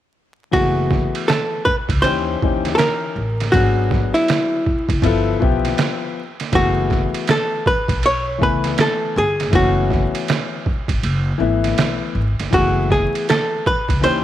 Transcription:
0.51 F#1 E3 A3 B3 F#4 G#4, kick, ride
0.91 kick, snare
1.15 ride
1.28 A4, snare, hi-hat pedal, ride
1.65 B4, kick
1.88 C#2, kick, ride
2.02 D#2 E3 C#4 D#4 G4 C5, ride
2.42 D#2 E3 C#4 D#4 G4, kick
2.65 snare, ride
2.75 A4 A#4, hi-hat pedal, ride
2.79 snare
3.16 A1
3.40 snare, ride
3.52 G#1 F#3 B3 D4 F#4, kick, ride
3.56 G#4
3.91 kick, snare
4.14 E4, ride
4.28 snare, hi-hat pedal, ride
4.66 kick
4.89 F#1, kick, ride
5.02 G1 F3 B3 E4, kick, ride
5.06 A4
5.40 B1 F3 B3 E4 G4, kick
5.65 snare, ride
5.78 snare, hi-hat pedal, ride
6.40 snare, ride
6.52 F#1 E3 A3 B3 F#4 G#4, kick, ride
6.90 kick, snare
7.14 ride
7.27 A4, snare, hi-hat pedal, ride
7.66 B4, kick
7.88 B1, kick, ride
8.03 C#5, ride
8.38 C#2 E3 A3 B3 G#5, kick
8.43 B4
8.64 snare, ride
8.78 A4, snare, hi-hat pedal, ride
9.16 G1 G#4
9.40 snare, ride
9.51 F#1 E3 A3 B3 C#4, kick, ride
9.55 F#4
9.90 kick, snare
10.15 ride
10.28 snare, hi-hat pedal, ride
10.66 kick
10.88 G#1, kick, ride
11.03 F#1, ride
11.38 G#1 E3 A3 B3 E4
11.64 snare, ride
11.77 B1, snare, hi-hat pedal, ride
12.15 G#1
12.40 G1, snare, ride
12.51 F#1 E3 A3 B3 F#4, kick, ride
12.55 G#4
12.90 G#4, kick, snare
13.15 ride
13.29 A4, snare, hi-hat pedal, ride
13.66 B4, kick
13.88 C#2, kick, ride
14.01 D#2 E3 C#4 D#4 C5, ride
14.05 G4

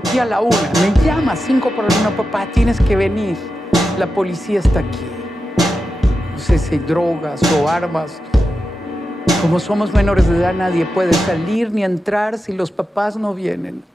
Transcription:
0.03 snare
0.50 snare
0.73 snare
0.95 kick, ride
1.42 ride
1.87 snare, ride
2.34 ride
2.57 kick
2.80 kick, ride
3.27 ride
3.73 snare, ride
4.19 ride
4.65 kick, ride
5.11 ride
5.56 snare, ride
6.03 kick, ride
6.49 kick, ride
6.73 ride
6.95 ride
7.42 snare, ride
7.65 snare
7.88 ride
8.34 kick, ride
8.81 ride
9.26 snare, ride
9.72 ride
9.95 kick
10.18 kick, ride
10.65 ride
11.11 snare, ride

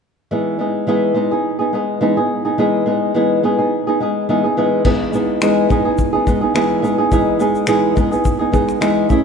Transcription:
0.31 E3 G#3 B3 D#4 G#4
0.59 G#3 B3 D#4 G#4
0.87 E3 G#3 B3 D#4 G#4
1.14 G#3 B3 D#4 G#4
1.31 B3 D#4 G#4
1.59 B3 D#4 G#4
1.73 G#3 B3 D#4 G#4
2.01 E3 G#3 B3 D#4 G#4
2.17 B3 D#4 G#4
2.45 B3 D#4 G#4
2.58 E3 G#3 B3 D#4 G#4
2.86 G#3 B3 D#4 G#4
3.14 E3 G#3 B3 D#4 G#4
3.43 G#3 B3 D#4 G#4
3.59 B3 D#4 G#4
3.87 B3 D#4 G#4
4.00 G#3 B3 D#4 G#4
4.29 E3 G#3 B3 D#4 G#4
4.44 B3 D#4 G#4
4.57 E3 G#3 B3 D#4 G#4
4.84 E3 G#3 B3 D#4 G#4, kick, crash
5.13 G#3 B3 D#4 G#4, shaker
5.41 E3 G#3 B3 D#4 G#4, finger snap, shaker
5.69 G#3 B3 D#4 G#4, kick, shaker
5.85 B3 D#4 G#4
5.98 kick, shaker
6.13 B3 D#4 G#4
6.27 G#3 B3 D#4 G#4, kick, shaker
6.41 B3 D#4 G#4
6.54 E3 G#3 B3 D#4 G#4, finger snap, shaker
6.82 G#3 B3 D#4 G#4, shaker
6.98 B3 D#4 G#4
7.12 E3 G#3 B3 D#4 G#4, kick, shaker
7.39 G#3 B3 D#4 G#4, shaker
7.55 shaker
7.67 E3 G#3 B3 D#4 G#4, finger snap, shaker
7.95 G#3 B3 D#4 G#4, kick, shaker
8.11 B3 D#4 G#4, shaker
8.25 kick, shaker
8.39 B3 D#4 G#4
8.52 G#3 B3 D#4 G#4, kick, shaker
8.69 finger snap, shaker
8.80 E3 G#3 B3 D#4 G#4, finger snap, shaker
9.10 A3 C#4 E4 G#4, kick, shaker

